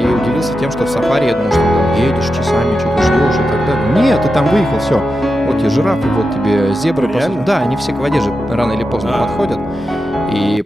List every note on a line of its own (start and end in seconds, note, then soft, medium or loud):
0.03 1.48 G#1 medium
0.03 1.48 G#2 loud
0.03 0.76 B3 loud
0.18 0.37 E5 medium
0.30 0.49 B4 medium
0.42 0.62 E5 medium
0.55 0.74 G#4 medium
0.67 0.86 E5 medium
0.78 1.03 B3 loud
0.78 0.99 B4 medium
0.93 1.04 C#5 medium
1.02 1.52 E4 loud
1.02 1.23 B4 medium
1.17 1.36 E5 medium
1.29 1.48 B4 medium
1.41 1.53 E5 medium
1.51 2.95 E1 loud
1.51 2.95 E2 loud
1.51 2.00 G#4 loud
1.65 1.85 G#5 medium
1.78 1.97 C#5 medium
1.89 2.09 G#5 medium
2.02 2.21 G#4 medium
2.13 2.33 G#5 medium
2.25 2.45 C#5 medium
2.37 2.50 D#5 medium
2.47 2.97 G#4 loud
2.47 2.69 C#5 medium
2.62 2.81 G#5 medium
2.75 2.94 C#5 medium
2.86 2.99 G#5 medium
2.97 4.43 D#1 loud
2.97 4.44 D#2 loud
2.97 3.97 F#4 loud
3.12 3.31 G#5 medium
3.24 3.44 C5 medium
3.37 3.56 G#5 medium
3.48 3.68 G#4 medium
3.61 3.81 G#5 medium
3.73 3.93 C5 medium
3.86 3.98 C#5 medium
3.95 4.21 D#4 loud
3.95 4.17 C5 medium
4.11 4.31 G#5 medium
4.23 4.43 C5 medium
4.35 4.48 G#5 medium
4.46 5.46 C#2 medium
4.46 5.23 E4 loud
4.61 4.81 E5 medium
4.74 4.94 C#5 medium
4.87 5.06 E5 medium
4.99 5.19 G#4 medium
5.12 5.32 E5 medium
5.22 6.01 C#4 loud
5.22 5.44 C#5 medium
5.37 5.50 D#5 medium
5.50 6.01 A2 medium
5.63 5.84 E5 medium
5.77 5.97 C#5 medium
5.90 6.03 E5 medium
6.02 7.57 G#1 medium
6.02 7.58 G#2 medium
6.02 7.09 C4 loud
6.16 6.37 G#5 medium
6.30 6.51 D#5 medium
6.43 6.64 G#5 medium
6.56 6.77 G#4 medium
6.70 6.91 G#5 medium
6.83 7.04 D#5 medium
6.96 7.09 E5 medium
7.09 7.30 D#5 medium
7.23 7.44 G#5 medium
7.36 7.57 D#5 medium
7.49 7.59 G#5 medium
7.60 7.87 C#1 medium
7.60 7.87 C#2 medium
7.60 8.09 G#4 medium
7.60 8.09 E5 medium
7.60 8.11 G#5 medium
7.88 8.11 G#3 soft
7.88 8.11 C#4 medium
7.88 8.11 E4 medium
8.12 8.38 C#1 medium
8.12 8.38 C#2 medium
8.12 8.59 B4 medium
8.12 8.60 G#5 medium
8.12 8.63 B5 medium
8.39 8.61 G#3 medium
8.39 8.62 C#4 medium
8.39 8.61 E4 medium
8.62 8.88 C#1 medium
8.62 8.88 C#2 medium
8.62 9.10 C#5 medium
8.62 9.10 G#5 soft
8.62 9.13 C#6 medium
8.89 9.12 G#3 medium
8.89 9.12 C#4 soft
8.89 9.12 E4 medium
9.12 9.38 E1 medium
9.12 9.38 E2 medium
9.12 9.85 G#4 medium
9.12 9.85 E5 medium
9.12 9.89 G#5 medium
9.39 9.62 G#3 soft
9.39 9.62 C#4 medium
9.39 9.62 E4 medium
9.65 9.89 E1 medium
9.65 9.89 E2 medium
9.88 10.12 G#3 medium
9.88 10.12 C#4 medium
9.88 10.12 E4 medium
9.88 10.12 F#4 medium
9.88 10.13 F#5 medium
10.13 10.38 E1 medium
10.13 10.38 E2 medium
10.13 10.57 G#4 medium
10.13 10.57 E5 medium
10.13 10.57 G#5 medium
10.40 10.57 G#3 soft
10.40 10.57 C#4 medium
10.40 10.57 E4 medium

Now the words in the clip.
поделаешь. удивился тем, что в сафари я думал, что там едешь часами, что-то ждешь и так далее. Нет, ты там выехал, все. Вот тебе жирафы, вот тебе зебры. Реально? Да, они все к воде же рано или поздно А. подходят. И